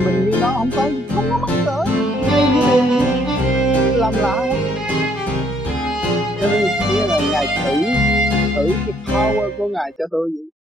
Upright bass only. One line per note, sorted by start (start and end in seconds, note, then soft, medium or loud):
0.00 0.87 F1 medium
1.10 1.40 F1 medium
1.47 1.80 A1 medium
1.84 2.17 G#1 medium
2.22 2.53 G1 medium
2.61 2.93 G#1 medium
2.99 3.32 B1 medium
3.37 4.28 C2 medium
4.51 4.82 G#1 medium
4.88 5.21 A#1 medium
5.27 5.59 C2 medium
5.65 5.95 D2 medium
6.03 6.35 A#1 medium
6.40 6.73 G#1 medium
6.79 7.71 G1 medium
7.93 8.84 C#2 medium
9.07 9.30 C2 medium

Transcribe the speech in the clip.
mình như nó không có gì không có mắc cỡ ngay dưới đường vậy đó. Làm lạ quá cho nên nghĩa là ngài thử thử cái power của ngài cho tôi vậy.